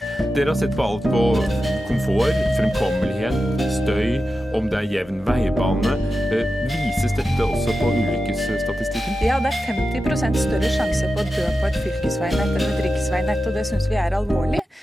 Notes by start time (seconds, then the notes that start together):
Already playing: A#1 A#2 F3 A#3 D4 F4 G#4 D5
0.19 A#1 A#3 D4 F4 D5
0.48 C2
0.76 A#1
1.04 C2 G2 C4 D#4 G4 D#5
1.32 C4 D#4 G4 A#4 C5
1.40 D5
1.47 C2 C5
1.63 D#5
1.90 C2
2.18 D#5
2.46 C2
2.74 A#1 C5
3.01 A#1 C4 D#4 G4 D#5
3.30 C2 G2 C4 D#4 G4 A#4 F5
3.58 C4 D#4 G4 C5 F5
4.72 G1
5.27 F1 C4 D#4 G4 D#5
5.56 G1 G2 D3 A#3 F4 G4 D5
5.83 A#3 F4 G4 D5
5.99 G1
6.11 D5
6.41 G1
6.68 F5
6.97 G1
7.18 G#5
7.24 F1 G5
7.52 F1 A#3 F4 G4 D5
7.66 F5
7.80 G1 G2 D3 A#3 F4 G4 D5
8.07 A#3 F4 G4 D5
8.37 D5
8.93 G5
9.22 D2
9.51 F5
9.77 A#1 A#3 F4 G4 A#4
10.05 C2 G2 C4 D#4 G4 D#5
10.33 C4 D#4 G4 A#4 C5
10.48 C2
10.61 D#5
10.91 C2
11.17 D#5
11.25 F5
11.31 D#5
11.48 C2
11.73 A#1 C5
12.03 A#1 C4 D#4 G4 A#4
12.30 C2 G2 C4 D#4 G4 A#4 D#5
12.59 C4 D#4 G4 C5 D#5
13.73 G1
14.29 F1 C4 D#4 G4 D#5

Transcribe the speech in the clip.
Dere har sett på alt på komfort, fremkommelighet, støy, om det er jevn veibane. Eh, vises dette også på ulykkesstatistikken? Ja, det er 50% større sjanse på å dø på et fylkesveinett enn et riksveinett, og det syns vi er alvorlig.